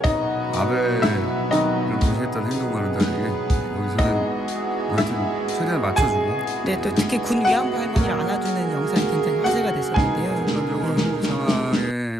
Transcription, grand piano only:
<<
  \new Staff \with { instrumentName = "Grand piano" } { \time 4/4 \key e \lydian \tempo 4 = 60 <dis' dis''>4 <e' e''>8 dis''2 r8 | <dis' dis''>4 <e' e''>4 <gis' gis''>4. <fis' fis''>8~ | <fis' fis''>4. <fis' fis''>8 <gis' gis''>4. r8 | }
  \new Staff \with { instrumentName = "Grand piano" } { \time 4/4 \key e \lydian r4. <dis fis dis'>2~ <dis fis dis'>8 | <e gis b>4. r2 r8 | <fis ais cis'>2 <gis b dis'>8 r4. | }
>>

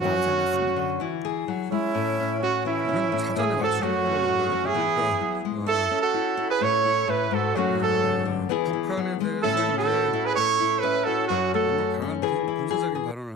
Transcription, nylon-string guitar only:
\new Staff \with { instrumentName = "Nylon-string guitar" } { \time 4/4 \key a \major \tempo 4 = 128 << { cis'8 cis'4. e'8 gis'4. | cis'8 cis'8 cis'8 cis'8 cis'8 cis'4. | <fis a cis'>8 cis'8 a8 cis'8 <b e'>8 e'4. | r8 cis'8 e'8 e'4 e'4. |
<fis a cis'>8 a4. <b e' gis'>8 e'4. | cis'16 e'16 cis'8 e'8 e'4 e'8 cis'8 e'8 | cis'8 a8 cis'8 cis'8 gis'8 e'8 gis'8 gis'8 | } \\ { fis,4 cis8 d8 e4 fis8 gis8 | a,4. e4 a,8 a,8 gis,8 | fis,4. fis8 e4 fis8 gis8 | r2 a,4 a,8 gis,8 |
fis,4 cis8 d8 e4 fis8 gis8 | a,2 a,2 | fis,2 e2 | } >> }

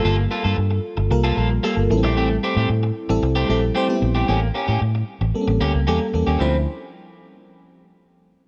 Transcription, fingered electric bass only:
\new Staff \with { instrumentName = "Fingered electric bass" } { \clef bass \time 4/4 \key d \minor \tempo 4 = 113 g,,8 r16 g,16 g,8 r16 g,,16 c,8 bes,,8 r16 g,,16 a,,16 bes,,16 | a,,8 r16 a,16 a,8 r16 a,,16 c,8 bes,,8 r8 bes,,8 | a,,8 r16 a,16 a,8 r16 a,,16 r16 a,,16 d,16 cis,16 e,16 r16 e,16 ees,16 | d,8 r2. r8 | }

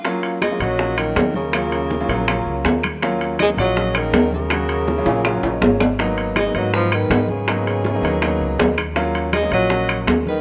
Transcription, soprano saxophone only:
\new Staff \with { instrumentName = "Soprano saxophone" } { \time 4/4 \key ees \minor \tempo 4 = 162 r4 ees''8 ees''4 bes'4 bes'8~ | bes'2.~ bes'8 r8 | r4 ees''8 ees''4 bes'4 bes'8~ | bes'2.~ bes'8 r8 |
r4 ees''8 ees''8 ces''8 ces''4 aes'8~ | aes'2.~ aes'8 r8 | r4 ees''8 ees''4. r8 ces''8 | }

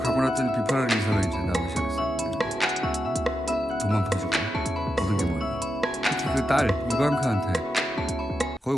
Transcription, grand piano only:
\new Staff \with { instrumentName = "Grand piano" } { \time 4/4 \key cis \minor \tempo 4 = 140 <gis b cis' e'>4 r8 <gis b cis' fis'>8. r16 <gis b cis' e'>4 r8 | <gis b cis' e'>4 r8 <gis b cis' fis'>16 <gis b cis' fis'>8 r16 <gis b cis' fis'>4 r8 | <gis b cis' e'>4 r8 <gis b cis' e'>8. r16 <gis b cis' e'>4 r8 | <gis b cis' e'>4 r8 <gis b cis' fis'>16 <gis b cis' e'>8 r16 <gis b cis' fis'>4 r8 |
<gis b cis' e'>4 r8 <gis b cis' fis'>8. r16 <gis b cis' e'>4 r8 | }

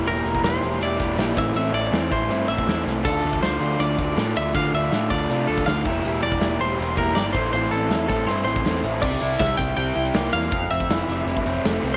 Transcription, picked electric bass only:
\new Staff \with { instrumentName = "Picked electric bass" } { \clef bass \time 4/4 \key d \minor \tempo 4 = 160 e,,8 e,,8 e,,8 e,,8 e,,8 e,,8 bes,,8 a,,8 | a,,8 a,,8 e,8 a,,8 g,8 a,,8 e,8 c,8 | d,8 d,8 d,8 d,8 d,8 d,8 a,8 d,8 | d,8 d,8 a,8 d,8 c8 d,8 d,8 e,,8 |
e,,8 e,,8 e,,8 e,,8 e,,8 e,,8 g,,8 a,,8 | a,,8 a,,8 e,8 a,,8 g,8 a,,8 e,8 a,,8 | c,8 c,8 c,8 c,8 c,8 c,8 c,8 e,8 | f,,8 f,,8 f,,8 f,,8 f,,8 f,,8 f,,8 c,8 | }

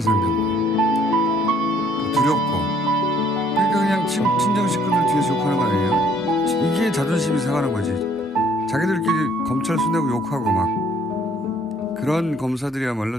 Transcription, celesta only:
\new Staff \with { instrumentName = "Celesta" } { \time 3/4 \key a \major \tempo 4 = 87 b''4 a''8 b''8 cis'''4 | b''4 b''4 a''8. r16 | b''4 a''4 b''8 a''8 | gis''2 r4 |
a''4 cis'''4 b''4 | a''2~ a''8 r8 | }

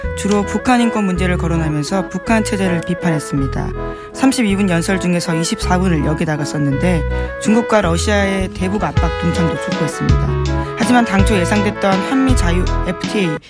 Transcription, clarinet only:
\new Staff \with { instrumentName = "Clarinet" } { \time 3/4 \key e \major \tempo 4 = 162 b'4 b'8 cis''8 b'8 a'8 | gis'8 fis'8 e'8 gis'8 e'8 cis''8 | b'4 b'8 cis''8 b'8 a'8 | gis'8 fis'8 gis'4 r8 b'8 |
a'4 a'8 c''8 b'8 a'8 | gis'8 fis'8 e'8 r8 e'8 cis''8 | b'4 b'8 cis''8 b'8. a'16 | gis'2 r8 cis''8 |
b'4 b'8 cis''8 b'8 a'8 | gis'8 fis'8 e'8 gis'8 e'8 cis''8 | b'4 b'8 cis''8 b'8 a'8 | gis'8 fis'8 gis'4 r8 b'8 | }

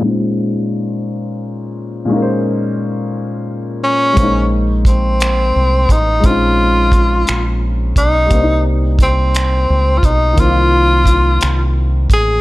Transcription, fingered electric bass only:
\new Staff \with { instrumentName = "Fingered electric bass" } { \clef bass \time 6/8 \key bes \dorian \tempo 4. = 58 r2. | r2. | bes,,2 c,8 a,,8 | bes,,4. bes,,4 ces,8 |
c,2 des,8 ces,8 | c,4. c,4 a,,8 | }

